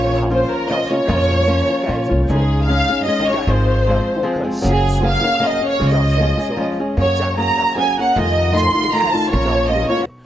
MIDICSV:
0, 0, Header, 1, 4, 480
1, 0, Start_track
1, 0, Key_signature, -5, "major"
1, 0, Tempo, 394218
1, 1322, Time_signature, 3, 2, 24, 8
1, 4219, Tempo, 389610
1, 12340, End_track
2, 0, Start_track
2, 0, Title_t, "Violin section"
2, 0, Program_c, 0, 48
2, 0, Note_on_c, 0, 73, 81
2, 150, Note_off_c, 0, 73, 0
2, 397, Note_on_c, 0, 72, 75
2, 619, Note_off_c, 0, 72, 0
2, 647, Note_on_c, 0, 70, 86
2, 857, Note_off_c, 0, 70, 0
2, 865, Note_on_c, 0, 75, 92
2, 979, Note_off_c, 0, 75, 0
2, 994, Note_on_c, 0, 75, 57
2, 1083, Note_on_c, 0, 73, 86
2, 1092, Note_off_c, 0, 75, 0
2, 2539, Note_off_c, 0, 73, 0
2, 2783, Note_on_c, 0, 68, 66
2, 3228, Note_off_c, 0, 68, 0
2, 3249, Note_on_c, 0, 77, 92
2, 3700, Note_off_c, 0, 77, 0
2, 3708, Note_on_c, 0, 75, 89
2, 3959, Note_off_c, 0, 75, 0
2, 3991, Note_on_c, 0, 73, 80
2, 4216, Note_off_c, 0, 73, 0
2, 4255, Note_on_c, 0, 72, 75
2, 5197, Note_off_c, 0, 72, 0
2, 5715, Note_on_c, 0, 68, 82
2, 6135, Note_off_c, 0, 68, 0
2, 6213, Note_on_c, 0, 77, 92
2, 6655, Note_off_c, 0, 77, 0
2, 6668, Note_on_c, 0, 75, 91
2, 6898, Note_off_c, 0, 75, 0
2, 6955, Note_on_c, 0, 73, 84
2, 7137, Note_off_c, 0, 73, 0
2, 7172, Note_on_c, 0, 75, 78
2, 8094, Note_off_c, 0, 75, 0
2, 8568, Note_on_c, 0, 73, 87
2, 9008, Note_off_c, 0, 73, 0
2, 9049, Note_on_c, 0, 82, 80
2, 9487, Note_off_c, 0, 82, 0
2, 9539, Note_on_c, 0, 80, 85
2, 9780, Note_off_c, 0, 80, 0
2, 9800, Note_on_c, 0, 78, 74
2, 9992, Note_off_c, 0, 78, 0
2, 10000, Note_on_c, 0, 75, 84
2, 10474, Note_off_c, 0, 75, 0
2, 10488, Note_on_c, 0, 84, 86
2, 10936, Note_on_c, 0, 82, 92
2, 10954, Note_off_c, 0, 84, 0
2, 11181, Note_on_c, 0, 81, 82
2, 11192, Note_off_c, 0, 82, 0
2, 11398, Note_on_c, 0, 73, 82
2, 11412, Note_off_c, 0, 81, 0
2, 11852, Note_off_c, 0, 73, 0
2, 11880, Note_on_c, 0, 75, 85
2, 12134, Note_on_c, 0, 73, 77
2, 12143, Note_off_c, 0, 75, 0
2, 12277, Note_off_c, 0, 73, 0
2, 12340, End_track
3, 0, Start_track
3, 0, Title_t, "Nylon-string guitar"
3, 0, Program_c, 1, 24
3, 0, Note_on_c, 1, 46, 57
3, 0, Note_on_c, 1, 53, 60
3, 0, Note_on_c, 1, 58, 71
3, 0, Note_on_c, 1, 61, 63
3, 0, Note_on_c, 1, 65, 77
3, 349, Note_off_c, 1, 53, 0
3, 362, Note_off_c, 1, 58, 0
3, 363, Note_on_c, 1, 53, 59
3, 367, Note_off_c, 1, 46, 0
3, 367, Note_off_c, 1, 65, 0
3, 375, Note_off_c, 1, 61, 0
3, 377, Note_on_c, 1, 58, 65
3, 380, Note_on_c, 1, 61, 61
3, 382, Note_on_c, 1, 65, 73
3, 825, Note_off_c, 1, 58, 0
3, 826, Note_off_c, 1, 53, 0
3, 839, Note_off_c, 1, 61, 0
3, 840, Note_on_c, 1, 53, 51
3, 840, Note_on_c, 1, 58, 59
3, 843, Note_on_c, 1, 61, 57
3, 846, Note_off_c, 1, 65, 0
3, 861, Note_on_c, 1, 65, 58
3, 1086, Note_off_c, 1, 65, 0
3, 1090, Note_off_c, 1, 61, 0
3, 1096, Note_off_c, 1, 53, 0
3, 1096, Note_off_c, 1, 58, 0
3, 1100, Note_on_c, 1, 65, 50
3, 1105, Note_on_c, 1, 61, 48
3, 1111, Note_on_c, 1, 58, 42
3, 1300, Note_off_c, 1, 61, 0
3, 1303, Note_off_c, 1, 58, 0
3, 1309, Note_off_c, 1, 65, 0
3, 1312, Note_on_c, 1, 53, 61
3, 1313, Note_on_c, 1, 46, 64
3, 1315, Note_on_c, 1, 61, 74
3, 1318, Note_on_c, 1, 58, 69
3, 1324, Note_on_c, 1, 65, 63
3, 1774, Note_off_c, 1, 53, 0
3, 1778, Note_off_c, 1, 58, 0
3, 1788, Note_on_c, 1, 53, 57
3, 1789, Note_off_c, 1, 61, 0
3, 1793, Note_on_c, 1, 58, 59
3, 1796, Note_off_c, 1, 46, 0
3, 1796, Note_off_c, 1, 65, 0
3, 1804, Note_on_c, 1, 61, 67
3, 1811, Note_on_c, 1, 65, 60
3, 2260, Note_off_c, 1, 53, 0
3, 2271, Note_off_c, 1, 58, 0
3, 2275, Note_off_c, 1, 61, 0
3, 2275, Note_on_c, 1, 53, 53
3, 2278, Note_off_c, 1, 65, 0
3, 2286, Note_on_c, 1, 58, 57
3, 2289, Note_on_c, 1, 61, 59
3, 2293, Note_on_c, 1, 65, 74
3, 2535, Note_off_c, 1, 65, 0
3, 2541, Note_off_c, 1, 53, 0
3, 2546, Note_off_c, 1, 61, 0
3, 2547, Note_off_c, 1, 58, 0
3, 2550, Note_on_c, 1, 65, 49
3, 2560, Note_on_c, 1, 61, 39
3, 2572, Note_on_c, 1, 58, 36
3, 2776, Note_off_c, 1, 65, 0
3, 2781, Note_off_c, 1, 61, 0
3, 2787, Note_off_c, 1, 58, 0
3, 2790, Note_on_c, 1, 49, 56
3, 2795, Note_on_c, 1, 56, 55
3, 2800, Note_on_c, 1, 61, 54
3, 2805, Note_on_c, 1, 63, 67
3, 2807, Note_on_c, 1, 68, 57
3, 3265, Note_off_c, 1, 49, 0
3, 3267, Note_off_c, 1, 61, 0
3, 3269, Note_off_c, 1, 56, 0
3, 3273, Note_off_c, 1, 63, 0
3, 3274, Note_on_c, 1, 56, 62
3, 3282, Note_on_c, 1, 61, 55
3, 3292, Note_off_c, 1, 68, 0
3, 3297, Note_on_c, 1, 68, 59
3, 3299, Note_on_c, 1, 63, 51
3, 3508, Note_off_c, 1, 68, 0
3, 3519, Note_off_c, 1, 63, 0
3, 3521, Note_off_c, 1, 56, 0
3, 3523, Note_off_c, 1, 61, 0
3, 3523, Note_on_c, 1, 68, 49
3, 3534, Note_on_c, 1, 63, 40
3, 3537, Note_on_c, 1, 61, 43
3, 3737, Note_off_c, 1, 61, 0
3, 3739, Note_off_c, 1, 63, 0
3, 3743, Note_off_c, 1, 68, 0
3, 3750, Note_on_c, 1, 56, 53
3, 3751, Note_on_c, 1, 61, 58
3, 3754, Note_on_c, 1, 63, 50
3, 3755, Note_on_c, 1, 68, 59
3, 3999, Note_off_c, 1, 56, 0
3, 4000, Note_off_c, 1, 61, 0
3, 4001, Note_off_c, 1, 63, 0
3, 4002, Note_off_c, 1, 68, 0
3, 4015, Note_on_c, 1, 68, 41
3, 4032, Note_on_c, 1, 61, 32
3, 4034, Note_on_c, 1, 63, 38
3, 4228, Note_on_c, 1, 44, 60
3, 4229, Note_off_c, 1, 68, 0
3, 4232, Note_on_c, 1, 51, 56
3, 4235, Note_on_c, 1, 53, 58
3, 4236, Note_off_c, 1, 63, 0
3, 4237, Note_off_c, 1, 61, 0
3, 4241, Note_on_c, 1, 60, 57
3, 4243, Note_on_c, 1, 56, 66
3, 4243, Note_on_c, 1, 68, 57
3, 4692, Note_off_c, 1, 53, 0
3, 4704, Note_off_c, 1, 44, 0
3, 4706, Note_off_c, 1, 51, 0
3, 4707, Note_on_c, 1, 53, 60
3, 4708, Note_off_c, 1, 56, 0
3, 4708, Note_off_c, 1, 60, 0
3, 4713, Note_on_c, 1, 56, 53
3, 4722, Note_on_c, 1, 60, 57
3, 4726, Note_off_c, 1, 68, 0
3, 4731, Note_on_c, 1, 68, 59
3, 5145, Note_off_c, 1, 53, 0
3, 5160, Note_off_c, 1, 60, 0
3, 5160, Note_on_c, 1, 53, 67
3, 5163, Note_off_c, 1, 56, 0
3, 5168, Note_on_c, 1, 56, 65
3, 5175, Note_off_c, 1, 68, 0
3, 5175, Note_on_c, 1, 60, 57
3, 5180, Note_on_c, 1, 68, 62
3, 5397, Note_off_c, 1, 68, 0
3, 5411, Note_off_c, 1, 60, 0
3, 5412, Note_on_c, 1, 68, 53
3, 5415, Note_off_c, 1, 56, 0
3, 5422, Note_off_c, 1, 53, 0
3, 5426, Note_on_c, 1, 60, 55
3, 5430, Note_on_c, 1, 56, 46
3, 5437, Note_on_c, 1, 53, 40
3, 5629, Note_off_c, 1, 56, 0
3, 5632, Note_off_c, 1, 53, 0
3, 5633, Note_off_c, 1, 68, 0
3, 5634, Note_on_c, 1, 58, 69
3, 5637, Note_on_c, 1, 54, 61
3, 5643, Note_off_c, 1, 60, 0
3, 5648, Note_on_c, 1, 61, 61
3, 5648, Note_on_c, 1, 68, 64
3, 6105, Note_off_c, 1, 54, 0
3, 6120, Note_off_c, 1, 58, 0
3, 6120, Note_on_c, 1, 54, 63
3, 6135, Note_on_c, 1, 58, 60
3, 6136, Note_off_c, 1, 61, 0
3, 6141, Note_on_c, 1, 61, 69
3, 6143, Note_off_c, 1, 68, 0
3, 6148, Note_on_c, 1, 68, 65
3, 6355, Note_off_c, 1, 68, 0
3, 6369, Note_on_c, 1, 68, 46
3, 6370, Note_off_c, 1, 61, 0
3, 6379, Note_off_c, 1, 58, 0
3, 6384, Note_off_c, 1, 54, 0
3, 6385, Note_on_c, 1, 61, 45
3, 6394, Note_on_c, 1, 58, 39
3, 6587, Note_off_c, 1, 58, 0
3, 6597, Note_off_c, 1, 68, 0
3, 6599, Note_off_c, 1, 61, 0
3, 6602, Note_on_c, 1, 58, 57
3, 6603, Note_on_c, 1, 54, 54
3, 6612, Note_on_c, 1, 68, 59
3, 6614, Note_on_c, 1, 61, 69
3, 6852, Note_off_c, 1, 68, 0
3, 6861, Note_off_c, 1, 61, 0
3, 6865, Note_off_c, 1, 54, 0
3, 6865, Note_off_c, 1, 58, 0
3, 6867, Note_on_c, 1, 68, 46
3, 6875, Note_on_c, 1, 61, 42
3, 6888, Note_on_c, 1, 58, 32
3, 7078, Note_off_c, 1, 68, 0
3, 7082, Note_off_c, 1, 61, 0
3, 7084, Note_on_c, 1, 49, 54
3, 7086, Note_on_c, 1, 53, 55
3, 7087, Note_off_c, 1, 58, 0
3, 7092, Note_on_c, 1, 56, 58
3, 7093, Note_on_c, 1, 68, 64
3, 7097, Note_on_c, 1, 61, 74
3, 7561, Note_off_c, 1, 53, 0
3, 7567, Note_off_c, 1, 49, 0
3, 7571, Note_off_c, 1, 56, 0
3, 7572, Note_off_c, 1, 68, 0
3, 7574, Note_off_c, 1, 61, 0
3, 7575, Note_on_c, 1, 53, 56
3, 7589, Note_on_c, 1, 56, 58
3, 7593, Note_on_c, 1, 61, 57
3, 7598, Note_on_c, 1, 68, 69
3, 7790, Note_off_c, 1, 68, 0
3, 7805, Note_on_c, 1, 68, 51
3, 7807, Note_off_c, 1, 61, 0
3, 7818, Note_off_c, 1, 56, 0
3, 7821, Note_on_c, 1, 61, 41
3, 7830, Note_off_c, 1, 53, 0
3, 7833, Note_on_c, 1, 56, 40
3, 8032, Note_off_c, 1, 61, 0
3, 8035, Note_off_c, 1, 56, 0
3, 8039, Note_on_c, 1, 53, 64
3, 8040, Note_off_c, 1, 68, 0
3, 8046, Note_on_c, 1, 61, 62
3, 8050, Note_on_c, 1, 56, 69
3, 8055, Note_on_c, 1, 68, 62
3, 8307, Note_off_c, 1, 53, 0
3, 8308, Note_off_c, 1, 61, 0
3, 8313, Note_off_c, 1, 56, 0
3, 8315, Note_off_c, 1, 68, 0
3, 8323, Note_on_c, 1, 61, 43
3, 8328, Note_on_c, 1, 68, 49
3, 8346, Note_on_c, 1, 56, 44
3, 8528, Note_off_c, 1, 56, 0
3, 8532, Note_off_c, 1, 61, 0
3, 8533, Note_on_c, 1, 58, 49
3, 8534, Note_on_c, 1, 54, 46
3, 8541, Note_off_c, 1, 68, 0
3, 8547, Note_on_c, 1, 61, 60
3, 8556, Note_on_c, 1, 68, 61
3, 9007, Note_off_c, 1, 54, 0
3, 9017, Note_off_c, 1, 61, 0
3, 9021, Note_on_c, 1, 54, 53
3, 9023, Note_off_c, 1, 58, 0
3, 9032, Note_on_c, 1, 61, 51
3, 9035, Note_off_c, 1, 68, 0
3, 9037, Note_on_c, 1, 58, 56
3, 9047, Note_on_c, 1, 68, 51
3, 9488, Note_off_c, 1, 54, 0
3, 9503, Note_on_c, 1, 54, 56
3, 9506, Note_off_c, 1, 58, 0
3, 9512, Note_off_c, 1, 61, 0
3, 9514, Note_off_c, 1, 68, 0
3, 9521, Note_on_c, 1, 58, 52
3, 9529, Note_on_c, 1, 68, 61
3, 9533, Note_on_c, 1, 61, 59
3, 9762, Note_off_c, 1, 54, 0
3, 9771, Note_off_c, 1, 58, 0
3, 9775, Note_off_c, 1, 68, 0
3, 9777, Note_off_c, 1, 61, 0
3, 9794, Note_on_c, 1, 68, 46
3, 9800, Note_on_c, 1, 61, 43
3, 9808, Note_on_c, 1, 58, 35
3, 9995, Note_on_c, 1, 41, 56
3, 10004, Note_off_c, 1, 68, 0
3, 10005, Note_off_c, 1, 58, 0
3, 10006, Note_off_c, 1, 61, 0
3, 10007, Note_on_c, 1, 48, 64
3, 10010, Note_on_c, 1, 57, 47
3, 10011, Note_on_c, 1, 63, 70
3, 10013, Note_on_c, 1, 51, 53
3, 10018, Note_on_c, 1, 65, 50
3, 10443, Note_off_c, 1, 51, 0
3, 10451, Note_off_c, 1, 63, 0
3, 10454, Note_off_c, 1, 57, 0
3, 10458, Note_on_c, 1, 51, 51
3, 10466, Note_on_c, 1, 63, 64
3, 10467, Note_off_c, 1, 65, 0
3, 10468, Note_on_c, 1, 57, 57
3, 10471, Note_off_c, 1, 41, 0
3, 10477, Note_off_c, 1, 48, 0
3, 10482, Note_on_c, 1, 65, 60
3, 10698, Note_off_c, 1, 65, 0
3, 10704, Note_off_c, 1, 63, 0
3, 10711, Note_off_c, 1, 51, 0
3, 10712, Note_off_c, 1, 57, 0
3, 10713, Note_on_c, 1, 65, 49
3, 10719, Note_on_c, 1, 63, 49
3, 10726, Note_on_c, 1, 51, 44
3, 10726, Note_on_c, 1, 57, 41
3, 10934, Note_off_c, 1, 51, 0
3, 10937, Note_off_c, 1, 57, 0
3, 10939, Note_off_c, 1, 63, 0
3, 10939, Note_off_c, 1, 65, 0
3, 10948, Note_on_c, 1, 51, 53
3, 10952, Note_on_c, 1, 57, 58
3, 10953, Note_on_c, 1, 63, 55
3, 10960, Note_on_c, 1, 65, 54
3, 11185, Note_off_c, 1, 65, 0
3, 11198, Note_off_c, 1, 51, 0
3, 11200, Note_off_c, 1, 57, 0
3, 11200, Note_on_c, 1, 65, 51
3, 11201, Note_off_c, 1, 63, 0
3, 11216, Note_on_c, 1, 57, 38
3, 11216, Note_on_c, 1, 63, 48
3, 11217, Note_on_c, 1, 51, 39
3, 11421, Note_off_c, 1, 65, 0
3, 11425, Note_on_c, 1, 46, 50
3, 11426, Note_off_c, 1, 57, 0
3, 11429, Note_off_c, 1, 51, 0
3, 11429, Note_off_c, 1, 63, 0
3, 11431, Note_on_c, 1, 58, 66
3, 11434, Note_on_c, 1, 53, 52
3, 11439, Note_on_c, 1, 61, 58
3, 11442, Note_on_c, 1, 65, 71
3, 11861, Note_off_c, 1, 53, 0
3, 11867, Note_off_c, 1, 58, 0
3, 11876, Note_on_c, 1, 53, 50
3, 11877, Note_off_c, 1, 65, 0
3, 11879, Note_off_c, 1, 61, 0
3, 11881, Note_on_c, 1, 58, 64
3, 11892, Note_on_c, 1, 65, 60
3, 11894, Note_on_c, 1, 61, 59
3, 11900, Note_off_c, 1, 46, 0
3, 12126, Note_off_c, 1, 65, 0
3, 12130, Note_off_c, 1, 61, 0
3, 12141, Note_off_c, 1, 53, 0
3, 12141, Note_on_c, 1, 65, 55
3, 12144, Note_off_c, 1, 58, 0
3, 12145, Note_on_c, 1, 61, 42
3, 12160, Note_on_c, 1, 58, 43
3, 12323, Note_off_c, 1, 58, 0
3, 12332, Note_off_c, 1, 61, 0
3, 12340, Note_off_c, 1, 65, 0
3, 12340, End_track
4, 0, Start_track
4, 0, Title_t, "Upright bass"
4, 0, Program_c, 2, 32
4, 0, Note_on_c, 2, 34, 96
4, 516, Note_off_c, 2, 34, 0
4, 1322, Note_on_c, 2, 41, 91
4, 1949, Note_off_c, 2, 41, 0
4, 2297, Note_on_c, 2, 34, 59
4, 2527, Note_off_c, 2, 34, 0
4, 2573, Note_on_c, 2, 36, 67
4, 2766, Note_off_c, 2, 36, 0
4, 2794, Note_on_c, 2, 37, 83
4, 3414, Note_off_c, 2, 37, 0
4, 4228, Note_on_c, 2, 32, 80
4, 4849, Note_off_c, 2, 32, 0
4, 5671, Note_on_c, 2, 30, 87
4, 6290, Note_off_c, 2, 30, 0
4, 7111, Note_on_c, 2, 37, 84
4, 7730, Note_off_c, 2, 37, 0
4, 8538, Note_on_c, 2, 42, 77
4, 9168, Note_off_c, 2, 42, 0
4, 10007, Note_on_c, 2, 41, 87
4, 10621, Note_off_c, 2, 41, 0
4, 11447, Note_on_c, 2, 34, 93
4, 12061, Note_off_c, 2, 34, 0
4, 12340, End_track
0, 0, End_of_file